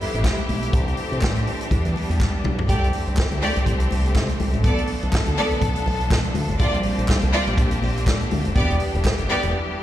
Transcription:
Already playing: string section F3 A3 B3 E4 G4
0.00 open hi-hat, muted conga
0.14 fingered electric bass A1, closed hi-hat
0.24 kick, snare, clap, high conga
0.38 closed hi-hat
0.49 fingered electric bass B1, open hi-hat, high conga
0.63 closed hi-hat
0.73 fingered electric bass C2, string section E3 C4 D4, kick, closed hi-hat, muted conga
0.88 closed hi-hat
0.97 open hi-hat
1.12 fingered electric bass C3, closed hi-hat
1.21 fingered electric bass A2, kick, snare, clap, high conga
1.36 closed hi-hat
1.47 open hi-hat
1.61 closed hi-hat
1.71 fingered electric bass E2, string section G3 B3, kick, closed hi-hat, muted conga, low conga
1.85 fingered electric bass E3, closed hi-hat
1.96 open hi-hat, muted conga
2.09 fingered electric bass E2, closed hi-hat
2.20 kick, snare, clap, high conga
2.44 fingered electric bass B1, mid tom, high conga
2.59 floor tom
2.68 fingered electric bass C2, string section E3 A3 C4 D4 G4 D5, kick, closed hi-hat, muted conga
2.84 closed hi-hat
2.93 open hi-hat
3.07 fingered electric bass C2, closed hi-hat
3.17 kick, snare, clap, high conga
3.32 fingered electric bass D2, closed hi-hat
3.42 string section A3 G4 D5, open hi-hat
3.56 fingered electric bass C2, closed hi-hat
3.66 fingered electric bass C2, kick, closed hi-hat, muted conga
3.80 closed hi-hat
3.91 fingered electric bass C2, open hi-hat, muted conga
4.06 closed hi-hat
4.15 fingered electric bass C3, kick, snare, clap, high conga
4.29 closed hi-hat
4.39 fingered electric bass C2, open hi-hat, high conga
4.53 fingered electric bass A1, closed hi-hat, high conga
4.64 fingered electric bass B1, string section F3 B3 D4 A4 D5, kick, closed hi-hat
4.78 closed hi-hat
4.87 open hi-hat
5.03 fingered electric bass B1, closed hi-hat
5.12 kick, snare, clap, high conga
5.26 fingered electric bass D2, closed hi-hat
5.38 string section B3 A4 D5, open hi-hat
5.51 fingered electric bass B1, closed hi-hat
5.61 fingered electric bass B1, kick, closed hi-hat, muted conga, low conga
5.76 closed hi-hat
5.86 fingered electric bass B1, open hi-hat, muted conga
6.01 closed hi-hat
6.10 fingered electric bass B2, kick, snare, clap, high conga
6.24 closed hi-hat
6.35 fingered electric bass D2, open hi-hat, high conga
6.49 fingered electric bass G1, closed hi-hat, high conga
6.59 fingered electric bass A#1, string section G3 A#3 C4 F4 G4 D5, kick, closed hi-hat, muted conga
6.74 closed hi-hat
6.83 open hi-hat
6.98 fingered electric bass A#1, closed hi-hat
7.08 kick, snare, clap, high conga
7.22 fingered electric bass C2, closed hi-hat
7.33 string section G3 F4 D5, open hi-hat
7.47 fingered electric bass A#1, closed hi-hat
7.58 fingered electric bass A#1, kick, closed hi-hat, muted conga
7.71 closed hi-hat
7.83 fingered electric bass A#1, open hi-hat, muted conga
7.97 closed hi-hat
8.07 fingered electric bass A#2, kick, snare, clap, high conga
8.21 closed hi-hat
8.31 fingered electric bass D2, open hi-hat, high conga
8.45 fingered electric bass F1, closed hi-hat, high conga
8.56 fingered electric bass E1, string section E3 G3 B3 G4 D5, kick, closed hi-hat, muted conga
8.70 closed hi-hat
8.80 open hi-hat
8.94 fingered electric bass E1, closed hi-hat
9.05 kick, snare, clap, high conga
9.18 fingered electric bass G1, closed hi-hat
9.29 string section B3 G4 D5, open hi-hat
9.43 fingered electric bass E1, closed hi-hat

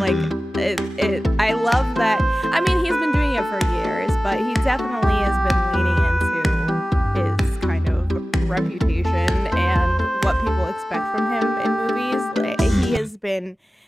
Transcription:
0.07 synth pluck E2 G3 C4 E4 G4
0.31 synth pluck E2 G3 C4 E4 G4
0.54 synth pluck E2 G3 C4 E4 G4
0.78 synth pluck E2 G3 C4 E4 G4, finger snap
1.01 synth pluck E2 G3 C4 E4 G4
1.25 synth pluck E3 A3 C4 E4 A4, kick
1.49 synth pluck E3 A3 C4 E4 A4, melodica A4
1.72 synth pluck E3 A3 C4 E4 A4, finger snap, kick
1.96 synth pluck E3 A3 C4 E4 F#4, melodica C5
2.20 synth pluck E3 A3 C4 E4 B4, kick
2.43 synth pluck E3 A3 C4 E4 A4, melodica C5
2.67 synth pluck E3 A3 C4 E4 A4, finger snap, kick
2.84 melodica C5
2.90 synth pluck A3 D4 F#4 A4, melodica B4
3.14 kick
3.37 synth pluck A3 D4 F#4 A4, melodica A4
3.61 synth pluck A3 D4 F#4 A4, finger snap, kick
3.84 synth pluck A3 D4 F#4 A4
4.08 synth pluck A3 D4 F#4 A4, kick
4.32 synth pluck A3 D4 F#4 A4
4.55 synth pluck A3 D4 F#4 A4, finger snap, kick
4.78 synth pluck A3 D4 F#4 A4, melodica F#4
5.02 sub bass E2, synth pluck G3 B3 E4 G4, melodica G4, kick
5.16 sub bass B1
5.26 synth pluck G3 B3 E4 G4
5.50 synth pluck G3 B3 E4 G4, finger snap, kick
5.73 sub bass E2, synth pluck G3 B3 E4 G4, melodica B4
5.97 synth pluck G3 B3 E4 G4, kick
6.21 synth pluck G3 B3 E4 G4
6.44 sub bass E3, synth pluck G3 B3 E4 G4, melodica B4, finger snap, kick
6.68 synth pluck G3 B3 E4 G4, melodica G4
6.92 sub bass E2, synth pluck G3 C4 E4 G4, kick
7.05 sub bass G2
7.15 synth pluck G3 C4 E4 A4
7.39 synth pluck G3 C4 E4 G4, finger snap, kick
7.62 sub bass E2, synth pluck G3 C4 E4 F#4
7.86 synth pluck G3 C4 E4 F#4, kick
8.10 synth pluck G3 C4 E4 G4
8.33 sub bass E3, synth pluck G3 C4 E4 G4, finger snap, kick
8.57 synth pluck G3 C4 E4 A4
8.81 sub bass E2, synth pluck A3 C4 E4 A4, kick
8.94 sub bass E2
9.04 synth pluck A3 C4 E4 A4, melodica A4
9.28 synth pluck A3 C4 E4 A4, finger snap, kick
9.52 sub bass E2, synth pluck A3 C4 E4 B4, melodica C5
9.76 synth pluck A3 C4 E4 A4, kick
9.99 synth pluck A3 C4 E4 A4, melodica C5
10.23 sub bass C#2, synth pluck A3 C4 E4 A4, finger snap, kick
10.46 sub bass D2, synth pluck A3 D4 G4 A4, melodica A4
10.94 synth pluck A3 D4 G4 A4, melodica G4
11.18 synth pluck A3 D4 G4 A4
11.41 synth pluck A3 D4 G4 A4
11.65 synth pluck A3 D4 G4 A4
11.89 synth pluck A3 D4 G4 A4
12.12 synth pluck A3 D4 G4 A4
12.36 synth pluck A3 D4 G4 B4
12.59 sub bass E2, ambient pad E3 G3 B3 G4, synth pluck G3 B3 E4 G4, clean electric guitar E4, kick, closed hi-hat, crash, shaker
12.72 shaker
12.83 synth pluck G3 B3 E4 G4, muted clean electric guitar stroke, closed hi-hat, shaker

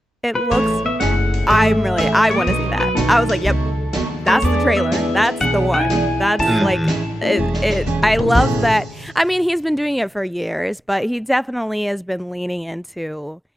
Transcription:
0.35 pedal steel guitar B4
0.51 upright bass A1, steel-string acoustic guitar C#3 E3 A3 C#4 G#4, hollow-body jazz guitar A3, pedal steel guitar C#5, kick, ride
0.85 hollow-body jazz guitar B3, pedal steel guitar E5
0.99 upright bass F#1, steel-string acoustic guitar C#3 E3 A3 C#4 G#4, upright piano A3 C#4 E4 G#4, hollow-body jazz guitar C#4, pedal steel guitar F#5, snare, hi-hat pedal, ride
1.34 ride
1.48 upright bass G#1, steel-string acoustic guitar C#3 E3 A3 C#4 G#4, hollow-body jazz guitar A3, pedal steel guitar E5, kick, ride
1.97 upright bass A1, steel-string acoustic guitar C#3 E3 A3 C#4 G#4, hollow-body jazz guitar A3, pedal steel guitar E5, snare, hi-hat pedal, ride
2.30 hollow-body jazz guitar B3, pedal steel guitar D#5, ride
2.47 upright bass B1, steel-string acoustic guitar B2 F#3 A3 D#4 F#4, kick, ride
2.78 hollow-body jazz guitar F#3, pedal steel guitar B4
2.94 upright bass B1, steel-string acoustic guitar B2 F#3 A3 D#4 F#4, hollow-body jazz guitar D#3, upright piano B3 D#4 F#4 A4, pedal steel guitar A4, snare, hi-hat pedal, ride
3.29 ride
3.45 upright bass C#2, steel-string acoustic guitar B2 F#3 A3 D#4 F#4, kick
3.93 upright bass D#2, steel-string acoustic guitar B2 F#3 A3 D#4 F#4, snare, hi-hat pedal, ride
4.26 hollow-body jazz guitar A3, pedal steel guitar C#5, ride
4.42 upright bass E2, steel-string acoustic guitar E3 B3 D4 G#4, hollow-body jazz guitar B3, pedal steel guitar D5, kick, ride
4.75 hollow-body jazz guitar B3, pedal steel guitar E5
4.91 steel-string acoustic guitar E3 B3 D4 G#4, upright piano B3 D4 E4 G#4, snare, hi-hat pedal, ride
5.25 ride
5.41 upright bass B1, steel-string acoustic guitar E3 B3 D4 G#4, hollow-body jazz guitar D4, pedal steel guitar F#5, kick, ride
5.74 hollow-body jazz guitar E4, pedal steel guitar G#5
5.90 steel-string acoustic guitar E3 B3 D4 G#4, snare, hi-hat pedal, ride
6.39 upright bass A1, steel-string acoustic guitar C#3 E3 A3 C#4 G#4, hollow-body jazz guitar E4, pedal steel guitar A5, kick, ride
6.88 steel-string acoustic guitar C#3 E3 A3 C#4 G#4, snare, hi-hat pedal, ride
7.21 upright piano A3 C#4 E4 G#4
7.38 upright bass E1, steel-string acoustic guitar C#3 E3 A3 C#4 G#4
7.54 snare
7.70 snare
7.86 steel-string acoustic guitar C#3 E3 A3 C#4 G#4, floor tom, hi-hat pedal
8.02 mid tom
8.18 upright piano A3 C#4 E4 B4, mid tom
8.35 upright bass A1, steel-string acoustic guitar A2 C#3 E3 A3 C#4 G#4, upright piano A3 C#4 E4 G#4, kick, open hi-hat

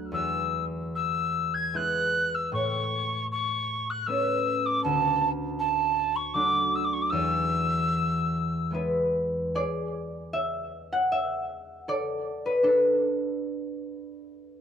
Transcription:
Already playing: harp D2 F#3 A3 D4
0.12 harp E2, tin whistle E6
0.95 tin whistle E6
1.54 tin whistle G#6
1.74 harp G#3 B3 E4, tin whistle F#6
2.35 tin whistle E6
2.52 harp A2, tin whistle C#6
3.32 tin whistle C#6
3.90 tin whistle F#6
4.06 harp A3 B3 C#4, tin whistle E6
4.66 tin whistle D6
4.84 harp D2, tin whistle A5
5.59 tin whistle A5
6.16 tin whistle C#6
6.34 harp F#3 A3 D4, tin whistle D6
6.75 tin whistle E6
6.84 tin whistle D6
6.93 tin whistle C#6
7.02 tin whistle D6
7.10 harp E2, tin whistle E6
8.71 harp G#3 B3 E4 B4
9.55 harp G#4 D5
10.33 harp E5
10.93 harp F#5
11.12 harp E5
11.88 harp A4 D5
12.46 harp B4
12.63 harp D4 A4

